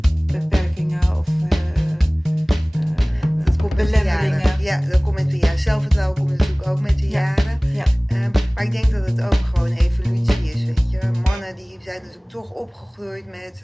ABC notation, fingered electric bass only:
X:1
M:4/4
L:1/8
Q:1/4=123
K:D#m
V:1 name="Fingered electric bass" clef=bass
D,, D, D,, D, D,, D, D,, D, | D,, D, D,, D, A,,, D, D,, ^B,,, | C,, C, C,, C, C,, C, C,, C, | C,, C, C,, C, C,, C, C,, C, |
A,,, A,, A,,, A,, A,,, A,, A,,, A,, | A,,, A,, A,,, A,, A,,, A,, z2 |]